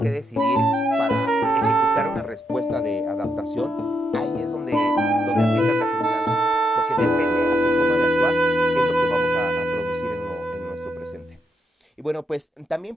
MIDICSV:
0, 0, Header, 1, 3, 480
1, 0, Start_track
1, 0, Tempo, 533333
1, 28, Time_signature, 4, 2, 24, 8
1, 2908, Tempo, 564440
1, 3868, Tempo, 612245
1, 4828, Tempo, 685714
1, 5788, Tempo, 734394
1, 9592, End_track
2, 0, Start_track
2, 0, Title_t, "Harmonica"
2, 0, Program_c, 0, 22
2, 355, Note_on_c, 0, 83, 93
2, 504, Note_on_c, 0, 81, 85
2, 517, Note_off_c, 0, 83, 0
2, 651, Note_off_c, 0, 81, 0
2, 656, Note_on_c, 0, 79, 81
2, 828, Note_on_c, 0, 76, 92
2, 842, Note_off_c, 0, 79, 0
2, 974, Note_off_c, 0, 76, 0
2, 980, Note_on_c, 0, 71, 86
2, 1137, Note_off_c, 0, 71, 0
2, 1144, Note_on_c, 0, 70, 92
2, 1292, Note_on_c, 0, 69, 94
2, 1306, Note_off_c, 0, 70, 0
2, 1452, Note_off_c, 0, 69, 0
2, 1457, Note_on_c, 0, 69, 105
2, 1924, Note_off_c, 0, 69, 0
2, 4180, Note_on_c, 0, 83, 98
2, 4333, Note_off_c, 0, 83, 0
2, 4348, Note_on_c, 0, 79, 102
2, 4499, Note_off_c, 0, 79, 0
2, 4510, Note_on_c, 0, 79, 85
2, 4675, Note_on_c, 0, 76, 97
2, 4687, Note_off_c, 0, 79, 0
2, 4842, Note_on_c, 0, 71, 96
2, 4852, Note_off_c, 0, 76, 0
2, 4992, Note_on_c, 0, 69, 97
2, 5003, Note_off_c, 0, 71, 0
2, 5137, Note_off_c, 0, 69, 0
2, 5141, Note_on_c, 0, 69, 99
2, 5291, Note_off_c, 0, 69, 0
2, 5307, Note_on_c, 0, 69, 112
2, 5781, Note_off_c, 0, 69, 0
2, 5805, Note_on_c, 0, 71, 111
2, 8628, Note_off_c, 0, 71, 0
2, 9592, End_track
3, 0, Start_track
3, 0, Title_t, "Steel-string acoustic guitar"
3, 0, Program_c, 1, 25
3, 7, Note_on_c, 1, 45, 87
3, 324, Note_on_c, 1, 61, 67
3, 459, Note_off_c, 1, 45, 0
3, 500, Note_on_c, 1, 45, 67
3, 945, Note_off_c, 1, 45, 0
3, 995, Note_on_c, 1, 45, 79
3, 1279, Note_on_c, 1, 67, 67
3, 1431, Note_off_c, 1, 45, 0
3, 1453, Note_on_c, 1, 45, 77
3, 1774, Note_on_c, 1, 55, 62
3, 1900, Note_off_c, 1, 45, 0
3, 1918, Note_off_c, 1, 67, 0
3, 1919, Note_off_c, 1, 61, 0
3, 1941, Note_on_c, 1, 40, 85
3, 1949, Note_off_c, 1, 55, 0
3, 2245, Note_on_c, 1, 62, 63
3, 2384, Note_off_c, 1, 40, 0
3, 2427, Note_on_c, 1, 40, 73
3, 2874, Note_off_c, 1, 40, 0
3, 2916, Note_on_c, 1, 40, 75
3, 3203, Note_on_c, 1, 64, 69
3, 3348, Note_off_c, 1, 40, 0
3, 3381, Note_on_c, 1, 40, 75
3, 3675, Note_on_c, 1, 59, 60
3, 3831, Note_off_c, 1, 40, 0
3, 3850, Note_off_c, 1, 62, 0
3, 3859, Note_on_c, 1, 40, 78
3, 4151, Note_on_c, 1, 62, 64
3, 4296, Note_off_c, 1, 40, 0
3, 4342, Note_on_c, 1, 44, 65
3, 4640, Note_off_c, 1, 44, 0
3, 4643, Note_on_c, 1, 45, 72
3, 4667, Note_off_c, 1, 59, 0
3, 4803, Note_off_c, 1, 62, 0
3, 4831, Note_off_c, 1, 45, 0
3, 4841, Note_on_c, 1, 47, 70
3, 5122, Note_on_c, 1, 63, 59
3, 5263, Note_off_c, 1, 47, 0
3, 5305, Note_on_c, 1, 47, 81
3, 5756, Note_off_c, 1, 47, 0
3, 5770, Note_off_c, 1, 63, 0
3, 5790, Note_off_c, 1, 64, 0
3, 5799, Note_on_c, 1, 40, 74
3, 5812, Note_on_c, 1, 52, 70
3, 5822, Note_on_c, 1, 59, 62
3, 5834, Note_on_c, 1, 62, 58
3, 5850, Note_on_c, 1, 68, 55
3, 8648, Note_off_c, 1, 40, 0
3, 8662, Note_off_c, 1, 52, 0
3, 8672, Note_off_c, 1, 59, 0
3, 8683, Note_off_c, 1, 62, 0
3, 8700, Note_off_c, 1, 68, 0
3, 9592, End_track
0, 0, End_of_file